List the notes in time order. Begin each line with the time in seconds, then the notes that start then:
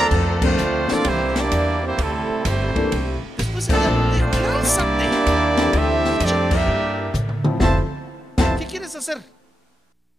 Already playing: D3 F3 A3 C4 D4 A4
0.11 F2, kick, crash
0.41 F3 A3 A#3 C4 D4 F4 A4 C5, kick, crash
0.45 A3 D4
0.58 D2, hi-hat pedal
0.88 E3 F3 A3 A#3 C4 D4 A4, muted upright bass stroke, snare
0.93 C4 F4 A4 D5
1.05 C2 E3 G3 C4 G4 C5, kick, ride
1.09 A#3 E4
1.36 G3 A#3 D4, snare, ride
1.40 A#3 E4 G4 D5
1.51 E2, kick, hi-hat pedal, ride
1.83 E3 G3 C4 E4 G4 C5
1.87 A#3
1.98 D2 A2 C3 G3 A3, kick, ride
2.02 C4 E4 A4
2.29 muted upright bass stroke
2.45 G1 G3 A3 C4 E4 G4 C5, kick, hi-hat pedal, ride
2.75 E3 A#3 C4 D4 A4, muted upright bass stroke, kick, ride
2.92 C2, kick, ride
3.23 muted upright bass stroke
3.39 A1, kick, hi-hat pedal, ride
3.69 D3 F3 A3 A#3 C4 D4 A4, kick, crash
3.87 A#1
4.16 F3 A3 C4 D4 F4 C5, kick
4.32 A1, kick, hi-hat pedal, ride
4.63 G3 A#3 D4 E4, snare
4.67 A#3 G4 D5
4.79 C2, kick, ride
5.11 muted upright bass stroke, snare
5.26 D#2, kick, hi-hat pedal, ride
5.57 E3 A3 C4 D4 G4, snare, ride
5.73 D2 A3 C4 E4 G4 E5, kick, ride
5.78 A4
6.04 snare
6.20 F2 G3 A3 D4, kick, hi-hat pedal, ride
6.24 C4 G4 A4 D5
6.51 G3 A#3 D4 E4 G4 A#4 E5, kick, crash
6.67 G2
7.14 A2, hi-hat pedal, mid tom
7.29 mid tom
7.44 F3 A3 C4 E4 A4, mid tom
7.60 F1 F2 C3 E3 F3 A3 C4 E4 F4 A4 C5 E5 A5, kick, snare
8.38 F1 F2 C3 E3 F3 A3 C4 E4 F4 A4 C5 E5 A5, kick, snare, crash